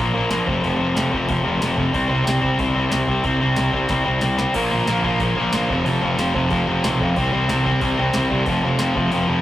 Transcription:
0.00 overdriven electric guitar A#2 F3 A#3 D4
0.14 picked electric bass A#1, distorted electric guitar A#2, overdriven electric guitar A#3 D4
0.18 overdriven electric guitar A#2 F3
0.30 picked electric bass A#1, overdriven electric guitar A#2 F3 A#3 D4, snare, open hi-hat
0.47 picked electric bass F1, overdriven electric guitar F2 C3 F3 A3 C4, kick
0.64 picked electric bass F1, overdriven electric guitar F2 C3 F3 A3 C4, open hi-hat
0.81 picked electric bass F1, overdriven electric guitar F2 C3 F3 A3 C4
0.96 picked electric bass F1, overdriven electric guitar F2 C3 F3 A3 C4, snare, open hi-hat
1.13 picked electric bass F1, overdriven electric guitar F2 C3 F3 A3 C4, kick
1.29 picked electric bass F1, overdriven electric guitar F2 C3 F3 A3 C4, kick, open hi-hat
1.46 picked electric bass F1, overdriven electric guitar F2 C3 F3 A3 C4
1.62 picked electric bass F1, overdriven electric guitar F2 C3 F3 A3 C4, snare, open hi-hat
1.78 overdriven electric guitar F2 C3 F3 A3 C4, kick
1.94 picked electric bass C2, overdriven electric guitar C3 G3 C4 E4, kick, open hi-hat
2.09 picked electric bass C2, distorted electric guitar G3 C4, overdriven electric guitar E4
2.13 overdriven electric guitar C3 G3 C4
2.27 picked electric bass C2, overdriven electric guitar C3 G3 C4 E4, snare, open hi-hat
2.43 overdriven electric guitar C3 G3 C4 E4, kick
2.59 picked electric bass C2, overdriven electric guitar C3 G3 C4 E4, kick, open hi-hat
2.76 picked electric bass C2, overdriven electric guitar C3 G3 C4 E4
2.91 picked electric bass C2, overdriven electric guitar C3 G3 C4 E4, snare, open hi-hat
3.08 picked electric bass C2, overdriven electric guitar C3 G3 C4 E4, kick
3.24 picked electric bass C2, overdriven electric guitar C3 G3 C4 E4, kick, open hi-hat
3.41 picked electric bass C2, overdriven electric guitar C3 G3 C4 E4
3.56 picked electric bass C2, overdriven electric guitar C3 G3 C4, snare, open hi-hat
3.60 overdriven electric guitar E4
3.73 picked electric bass C2, overdriven electric guitar C3 G3 C4 E4, kick
3.89 picked electric bass C2, overdriven electric guitar C3 G3 C4 E4, kick, snare, open hi-hat
4.05 picked electric bass C2, overdriven electric guitar C3 G3 C4 E4
4.21 picked electric bass C2, overdriven electric guitar C3 G3 C4 E4, snare, open hi-hat
4.38 overdriven electric guitar C3 G3 C4 E4, snare
4.54 picked electric bass A#1, overdriven electric guitar A#2 D3 F3 A#3 F4, kick, crash
4.71 picked electric bass A#1, overdriven electric guitar A#2 D3 F3 A#3 F4
4.86 picked electric bass A#1, overdriven electric guitar A#2 D3 F3, snare, open hi-hat
4.91 overdriven electric guitar A#3 F4
5.04 overdriven electric guitar A#2 D3 F3 A#3 F4, kick
5.20 picked electric bass A#1, overdriven electric guitar A#2 D3 F3 A#3 F4, kick, open hi-hat
5.35 picked electric bass A#1, distorted electric guitar A#2 F3, overdriven electric guitar A#3 F4
5.40 overdriven electric guitar A#2 D3 F3
5.52 picked electric bass A#1, overdriven electric guitar A#2 D3 F3 A#3 F4, snare, open hi-hat
5.69 picked electric bass F1, distorted electric guitar F2 C3, overdriven electric guitar F3 A3 C4 F4, kick
5.85 picked electric bass F1, distorted electric guitar F2 C3, overdriven electric guitar F3 A3 C4 F4, open hi-hat
6.02 picked electric bass F1, distorted electric guitar F2 C3, overdriven electric guitar F3 A3 C4 F4
6.18 picked electric bass F1, distorted electric guitar F2 C3, overdriven electric guitar F3 A3 C4 F4, snare, open hi-hat
6.34 picked electric bass F1, distorted electric guitar F2 C3, overdriven electric guitar F3 A3 C4 F4, kick
6.50 picked electric bass F1, distorted electric guitar F2 C3, overdriven electric guitar F3 A3 C4 F4, kick, open hi-hat
6.65 picked electric bass F1, distorted electric guitar F2 C3, overdriven electric guitar F3 A3 C4 F4
6.83 picked electric bass B1, distorted electric guitar F2 C3, overdriven electric guitar F3 A3 C4 F4, snare, open hi-hat
7.00 distorted electric guitar F2 C3, overdriven electric guitar F3 A3 C4 F4, kick
7.16 picked electric bass C2, overdriven electric guitar C3 E3 G3 C4 E4, kick, open hi-hat
7.33 picked electric bass C2, overdriven electric guitar C3 E3 G3 C4 E4
7.48 picked electric bass C2, overdriven electric guitar C3 E3 G3 C4 E4, snare, open hi-hat
7.66 overdriven electric guitar C3 E3 G3 C4 E4, kick
7.81 picked electric bass C2, overdriven electric guitar C3 E3 G3 C4 E4, kick, open hi-hat
7.98 picked electric bass C2, overdriven electric guitar C3 E3 G3 C4 E4
8.13 picked electric bass C2, overdriven electric guitar C3 E3 G3 C4 E4, snare, open hi-hat
8.29 picked electric bass G2, overdriven electric guitar C3 E3 G3 C4 E4, kick
8.45 picked electric bass F1, distorted electric guitar F2 C3, overdriven electric guitar F3 A3 C4 F4, kick, open hi-hat
8.63 picked electric bass F1, distorted electric guitar F2 C3, overdriven electric guitar F3 A3 C4 F4
8.79 picked electric bass F1, distorted electric guitar F2 C3, overdriven electric guitar F3 A3 C4 F4, snare, open hi-hat
8.95 picked electric bass F1, distorted electric guitar F2 C3, overdriven electric guitar F3 A3 C4 F4, kick
9.11 picked electric bass F1, distorted electric guitar F2 C3, overdriven electric guitar F3 A3 C4 F4, open hi-hat
9.28 picked electric bass F1, distorted electric guitar F2 C3, overdriven electric guitar F3 A3 C4 F4

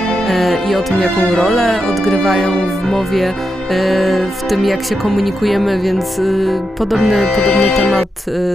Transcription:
Already playing: grand piano F2 F4 A4 C5, cello A3, violin A4
0.07 grand piano F4 A4 C5
0.48 cello C4, grand piano F4 A4 C5, violin C5
0.91 grand piano G2, cello F4, violin F5
1.33 cello E4, grand piano F4 G4 B4, violin E5
1.80 cello D4, grand piano F4 G4 B4, violin D5
2.32 grand piano F4 G4 B4
2.83 grand piano C2, cello C4, violin C5
3.36 grand piano E4 G4 C5
3.89 grand piano E4 G4 C5
4.42 grand piano E4 G4 C5
4.95 grand piano G2
5.46 grand piano E4 G4 C5
5.97 grand piano E4 G4 C5
6.46 grand piano E4 G4 C5
6.93 grand piano C2, violin C4 C5, cello E4
7.39 grand piano E4 G4 C5
7.82 grand piano E4 G4 C5, cello A4

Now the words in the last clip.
E, i o tym, jaką rolę odgrywają w mowie, e, w tym, jak się komunikujemy, więc e, podobny, podobny temat,